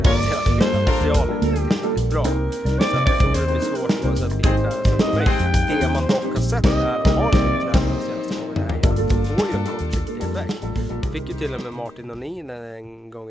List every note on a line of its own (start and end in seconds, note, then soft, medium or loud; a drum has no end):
0.04 0.28 G1 loud
0.04 0.42 G3 medium
0.04 0.19 A#3 medium
0.04 0.42 A#3 medium
0.04 0.16 D4 medium
0.04 0.43 D4 medium
0.04 0.16 F4 medium
0.04 0.19 F4 medium
0.04 0.43 F4 medium
0.04 0.17 A4 loud
0.04 0.43 A4 medium
0.04 0.16 A#4 loud
0.04 0.57 D5 loud
0.04 kick loud
0.04 crash loud
0.18 muted clean electric guitar stroke soft
0.18 closed hi-hat soft
0.32 muted clean electric guitar stroke soft
0.32 closed hi-hat medium
0.45 0.58 G1 loud
0.45 0.58 A#3 medium
0.45 0.57 F4 medium
0.45 0.57 A#4 medium
0.45 kick medium
0.45 snare soft
0.45 closed hi-hat medium
0.59 0.78 G3 medium
0.59 0.78 A#3 medium
0.59 0.74 A#3 medium
0.59 0.79 D4 medium
0.59 0.79 F4 medium
0.59 0.73 F4 loud
0.59 0.79 A4 medium
0.59 0.72 A4 loud
0.59 1.11 C5 loud
0.59 muted fingered electric bass stroke medium
0.59 snare loud
0.73 0.85 G2 medium
0.73 muted clean electric guitar stroke soft
0.73 snare soft
0.73 closed hi-hat soft
0.86 1.15 G3 medium
0.86 1.15 A#3 medium
0.86 1.15 D4 medium
0.86 1.04 D4 medium
0.86 1.04 F4 medium
0.86 1.15 F4 medium
0.86 1.16 A4 medium
0.86 1.04 A#4 loud
0.86 muted clean electric guitar stroke soft
0.86 kick loud
0.86 open hi-hat medium
1.00 1.24 D#2 medium
1.00 1.13 A#3 soft
1.00 1.12 F4 medium
1.00 1.12 A4 medium
1.00 closed hi-hat soft
1.14 1.46 A#4 medium
1.14 muted clean electric guitar stroke soft
1.14 kick medium
1.14 closed hi-hat loud
1.28 1.66 G3 medium
1.28 1.66 A#3 medium
1.28 1.66 D4 medium
1.28 1.66 F4 medium
1.28 1.66 A4 medium
1.28 muted clean electric guitar stroke soft
1.42 1.65 D2 loud
1.42 1.56 A#3 loud
1.42 1.56 F4 medium
1.42 1.98 G4 medium
1.42 1.55 A4 medium
1.42 closed hi-hat medium
1.56 1.68 A#3 soft
1.56 1.68 F4 medium
1.56 1.67 A4 medium
1.56 closed hi-hat medium
1.69 muted clean electric guitar stroke soft
1.69 snare loud
1.82 2.11 G3 medium
1.82 2.12 A#3 medium
1.82 1.95 A#3 medium
1.82 2.12 D4 medium
1.82 2.12 F4 medium
1.82 1.96 F4 medium
1.82 1.97 A4 medium
1.82 2.12 A4 medium
1.82 closed hi-hat soft
1.96 2.25 A#1 loud
1.96 muted clean electric guitar stroke soft
1.96 closed hi-hat medium
2.11 muted clean electric guitar stroke soft
2.11 closed hi-hat medium
2.24 2.47 C2 loud
2.24 2.62 A#3 medium
2.24 2.62 C4 medium
2.24 2.62 D#4 medium
2.24 2.39 D#4 medium
2.24 2.63 G4 medium
2.24 2.38 A#4 medium
2.24 2.80 A#4 medium
2.24 2.63 C5 medium
2.24 2.37 C5 loud
2.24 closed hi-hat medium
2.38 muted clean electric guitar stroke soft
2.52 muted clean electric guitar stroke soft
2.52 closed hi-hat medium
2.65 2.77 C2 loud
2.65 2.78 D#4 medium
2.65 2.77 A#4 medium
2.65 2.77 D5 medium
2.65 snare soft
2.65 closed hi-hat soft
2.78 2.98 A#3 medium
2.78 2.98 C4 medium
2.78 2.98 D#4 medium
2.78 2.94 D#4 medium
2.78 2.98 G4 medium
2.78 2.93 A#4 medium
2.78 2.98 C5 medium
2.78 2.92 C5 loud
2.78 3.05 D5 loud
2.78 snare loud
2.93 3.05 C3 medium
2.93 muted clean electric guitar stroke soft
2.93 snare soft
2.93 closed hi-hat soft
3.06 3.35 A#3 medium
3.06 3.35 C4 medium
3.06 3.35 D#4 medium
3.06 3.35 G4 medium
3.06 3.35 C5 medium
3.06 3.36 D5 loud
3.06 muted clean electric guitar stroke soft
3.06 kick loud
3.06 open hi-hat medium
3.20 3.32 C2 medium
3.20 3.33 D#4 soft
3.20 3.32 A#4 medium
3.20 3.32 C5 medium
3.20 kick loud
3.20 closed hi-hat medium
3.34 3.58 D#2 loud
3.34 3.78 C5 loud
3.34 muted clean electric guitar stroke soft
3.34 closed hi-hat loud
3.47 3.85 A#3 medium
3.47 3.86 C4 medium
3.47 3.86 D#4 medium
3.47 3.86 G4 medium
3.47 3.86 C5 medium
3.47 muted clean electric guitar stroke soft
3.47 closed hi-hat soft
3.62 3.76 D#4 loud
3.62 3.75 A#4 medium
3.62 3.74 C5 medium
3.62 closed hi-hat medium
3.75 3.88 D#4 medium
3.75 4.17 A#4 medium
3.75 3.87 A#4 medium
3.75 3.87 C5 medium
3.75 closed hi-hat medium
3.89 snare loud
4.02 4.15 C2 medium
4.02 4.31 A#3 medium
4.02 4.31 C4 medium
4.02 4.31 D#4 medium
4.02 4.17 D#4 medium
4.02 4.32 G4 medium
4.02 4.17 A#4 medium
4.02 4.17 C5 loud
4.02 4.32 C5 medium
4.02 closed hi-hat soft
4.16 4.31 F1 medium
4.16 muted clean electric guitar stroke soft
4.16 closed hi-hat medium
4.30 4.42 G1 medium
4.30 muted clean electric guitar stroke medium
4.30 closed hi-hat medium
4.43 4.67 G#1 loud
4.43 4.82 G#3 medium
4.43 4.55 C4 loud
4.43 4.82 C4 medium
4.43 4.58 D#4 medium
4.43 4.82 D#4 medium
4.43 4.82 G4 medium
4.43 4.58 G4 loud
4.43 4.55 G#4 loud
4.43 4.56 C5 loud
4.43 4.82 C5 medium
4.43 5.02 C5 medium
4.43 4.57 C5 medium
4.43 kick loud
4.43 closed hi-hat medium
4.57 muted clean electric guitar stroke soft
4.57 closed hi-hat soft
4.71 muted clean electric guitar stroke soft
4.71 closed hi-hat medium
4.85 4.97 G#1 loud
4.85 4.98 D#4 soft
4.85 4.97 G4 medium
4.85 4.97 D5 medium
4.85 kick medium
4.85 snare soft
4.85 closed hi-hat medium
4.99 5.18 G#3 medium
4.99 5.18 C4 medium
4.99 5.18 D#4 medium
4.99 5.14 D#4 loud
4.99 5.18 G4 medium
4.99 5.13 G4 medium
4.99 5.18 C5 medium
4.99 5.12 C5 medium
4.99 5.22 D#5 loud
4.99 muted fingered electric bass stroke medium
4.99 snare loud
5.13 5.24 G#2 loud
5.13 muted clean electric guitar stroke medium
5.13 snare soft
5.13 closed hi-hat soft
5.20 5.31 F#5 medium
5.26 5.55 G#3 medium
5.26 5.44 C4 loud
5.26 5.55 C4 medium
5.26 5.55 D#4 medium
5.26 5.55 G4 medium
5.26 5.44 G#4 loud
5.26 5.43 C5 loud
5.26 5.55 C5 medium
5.26 muted clean electric guitar stroke soft
5.26 kick loud
5.26 open hi-hat medium
5.30 5.97 G5 loud
5.39 5.63 F2 medium
5.39 5.52 D#4 soft
5.39 5.52 G4 medium
5.39 5.52 C5 medium
5.39 closed hi-hat medium
5.54 muted clean electric guitar stroke medium
5.54 kick medium
5.54 closed hi-hat loud
5.67 6.06 G#3 medium
5.67 6.06 C4 medium
5.67 6.06 D#4 medium
5.67 6.06 G4 medium
5.67 6.06 C5 medium
5.67 muted clean electric guitar stroke soft
5.67 closed hi-hat soft
5.81 6.04 D#2 loud
5.81 5.95 D#4 loud
5.81 5.95 G4 loud
5.81 5.94 C5 medium
5.81 closed hi-hat medium
5.95 6.07 D#4 soft
5.95 6.07 G4 medium
5.95 6.06 C5 medium
5.95 6.35 C5 medium
5.95 snare soft
5.95 closed hi-hat medium
6.09 snare loud
6.22 6.51 G#3 medium
6.22 6.51 C4 medium
6.22 6.51 D#4 medium
6.22 6.36 D#4 medium
6.22 6.51 G4 medium
6.22 6.36 G4 medium
6.22 6.37 C5 loud
6.22 6.51 C5 medium
6.22 closed hi-hat soft
6.36 6.59 A#1 loud
6.36 muted clean electric guitar stroke soft
6.36 closed hi-hat medium
6.50 muted clean electric guitar stroke soft
6.50 closed hi-hat medium
6.64 6.82 C2 loud
6.64 6.82 A#3 loud
6.64 6.82 C4 loud
6.64 6.82 D#4 loud
6.64 6.83 D#4 loud
6.64 6.83 G4 loud
6.64 6.83 A#4 loud
6.64 6.83 C5 loud
6.64 7.22 D#5 loud
6.64 kick loud
6.64 snare loud
6.64 crash medium
7.04 7.24 C2 loud
7.04 7.23 A#3 loud
7.04 7.23 C4 loud
7.04 7.24 D#4 medium
7.04 7.25 D#4 loud
7.04 7.24 G4 medium
7.04 7.24 A#4 loud
7.04 7.24 C5 medium
7.04 kick loud
7.04 snare loud
7.20 7.74 D5 loud
7.32 7.51 C2 loud
7.32 7.51 A#3 loud
7.32 7.51 C4 loud
7.32 7.51 D#4 medium
7.32 7.51 D#4 loud
7.32 7.51 G4 loud
7.32 7.51 A#4 medium
7.32 7.51 C5 loud
7.32 7.52 C5 medium
7.32 kick loud
7.32 snare loud
7.73 7.92 C2 loud
7.73 7.92 A#3 loud
7.73 7.92 C4 loud
7.73 7.92 D#4 loud
7.73 7.93 D#4 loud
7.73 7.92 G4 loud
7.73 7.93 A#4 loud
7.73 7.92 C5 loud
7.73 7.93 C5 loud
7.73 8.52 C5 medium
7.73 kick loud
7.73 snare loud
7.73 crash medium
8.30 snare medium
8.56 mid tom medium
8.69 floor tom medium
8.83 9.07 G1 loud
8.83 9.40 G3 medium
8.83 9.40 A#3 medium
8.83 9.40 D4 medium
8.83 10.72 D4 loud
8.83 9.40 F4 medium
8.83 10.72 F4 medium
8.83 10.72 A4 loud
8.83 9.41 A4 medium
8.83 muted clean electric guitar stroke soft
8.83 kick loud
8.83 closed hi-hat medium
8.96 9.10 A#3 medium
8.96 9.11 F4 medium
8.96 9.11 A4 medium
8.96 closed hi-hat medium
9.10 9.34 G1 medium
9.10 9.22 A#3 medium
9.10 9.23 F4 medium
9.10 9.23 A4 medium
9.10 kick loud
9.10 closed hi-hat medium
9.24 muted clean electric guitar stroke soft
9.24 snare soft
9.24 closed hi-hat medium
9.38 muted clean electric guitar stroke soft
9.38 snare loud
9.52 9.64 G2 loud
9.52 9.65 A#3 medium
9.52 9.65 F4 medium
9.52 9.66 A#4 medium
9.52 closed hi-hat medium
9.65 10.03 G3 medium
9.65 10.03 A#3 medium
9.65 10.03 D4 medium
9.65 10.04 F4 medium
9.65 10.04 A4 loud
9.65 muted clean electric guitar stroke soft
9.65 closed hi-hat medium
9.79 10.03 D#2 medium
9.79 muted clean electric guitar stroke medium
9.79 closed hi-hat medium
9.93 muted clean electric guitar stroke soft
9.93 kick medium
9.93 closed hi-hat loud
10.07 10.20 A#3 medium
10.07 10.21 F4 medium
10.07 10.21 A4 medium
10.07 closed hi-hat medium
10.19 10.44 F2 loud
10.19 10.48 G3 medium
10.19 10.49 A#3 medium
10.19 10.32 A#3 medium
10.19 10.49 D4 medium
10.19 10.49 F4 medium
10.19 10.33 F4 medium
10.19 10.49 A4 loud
10.19 closed hi-hat medium
10.23 10.33 A4 medium
10.34 muted clean electric guitar stroke soft
10.34 snare soft
10.34 closed hi-hat medium
10.49 muted clean electric guitar stroke soft
10.49 snare loud
10.61 10.74 A1 medium
10.61 10.81 G3 loud
10.61 10.81 A#3 medium
10.61 10.81 D4 medium
10.61 10.81 F4 medium
10.61 10.81 A4 loud
10.61 muted clean electric guitar stroke soft
10.61 closed hi-hat medium
10.76 10.87 A1 medium
10.76 10.90 A#3 medium
10.76 10.90 F4 loud
10.76 10.89 A4 loud
10.76 kick medium
10.76 open hi-hat medium
10.89 11.02 A#1 medium
10.89 10.99 G3 loud
10.89 10.99 A#3 medium
10.89 11.02 A#3 medium
10.89 10.99 D4 medium
10.89 10.99 F4 medium
10.89 11.01 F4 medium
10.89 11.01 A4 medium
10.89 10.99 A4 loud
10.89 closed hi-hat medium
11.02 11.26 C2 loud
11.02 11.60 G3 medium
11.02 11.60 A#3 medium
11.02 11.60 C4 medium
11.02 12.92 D#4 loud
11.02 11.60 D#4 medium
11.02 12.92 G4 loud
11.02 11.10 G#4 medium
11.02 12.92 C5 loud
11.02 kick loud
11.02 closed hi-hat medium
11.10 11.64 A#4 medium
11.17 11.29 D#4 medium
11.17 11.30 G4 medium
11.17 11.31 A#4 medium
11.17 closed hi-hat medium
11.30 11.54 C2 loud
11.30 11.42 D#4 medium
11.30 11.42 G4 medium
11.30 11.43 A#4 medium
11.30 closed hi-hat medium
11.45 snare soft
11.45 closed hi-hat medium
11.58 muted clean electric guitar stroke soft
11.58 snare loud
11.72 11.84 C3 medium
11.72 11.85 D#4 medium
11.72 11.85 G4 medium
11.72 11.86 C5 medium
11.72 snare soft
11.72 closed hi-hat medium
11.85 12.23 G3 medium
11.85 12.24 A#3 medium
11.85 12.24 C4 medium
11.85 12.24 D#4 medium
11.85 12.24 A#4 loud
11.85 muted clean electric guitar stroke soft
11.85 closed hi-hat medium
11.99 12.11 C3 medium
11.99 muted clean electric guitar stroke medium
11.99 closed hi-hat medium
12.13 12.36 C2 loud
12.13 muted clean electric guitar stroke soft
12.13 kick medium
12.13 snare medium
12.26 12.39 D#4 medium
12.26 12.39 G4 medium
12.26 12.40 A#4 medium
12.26 snare medium
12.40 12.63 D2 loud
12.40 12.69 G3 medium
12.40 12.69 A#3 medium
12.40 12.69 C4 medium
12.40 12.52 D#4 medium
12.40 12.69 D#4 medium
12.40 12.52 G4 medium
12.40 12.69 A#4 medium
12.40 12.52 A#4 medium
12.54 muted clean electric guitar stroke soft
12.54 snare medium
12.68 muted clean electric guitar stroke soft
12.68 snare medium
12.81 12.94 C2 medium
12.81 13.01 G3 medium
12.81 13.01 A#3 medium
12.81 13.01 C4 medium
12.81 13.01 D#4 medium
12.81 13.01 A#4 loud
12.81 muted clean electric guitar stroke soft
12.95 13.07 G#1 medium
12.95 13.10 D#4 medium
12.95 13.09 G4 medium
12.95 13.08 A#4 medium
12.95 snare loud
13.09 13.19 A#1 medium
13.09 13.19 G3 medium
13.09 13.19 A#3 medium
13.09 13.19 C4 medium
13.09 13.19 D#4 medium
13.09 13.19 A#4 medium
13.09 snare medium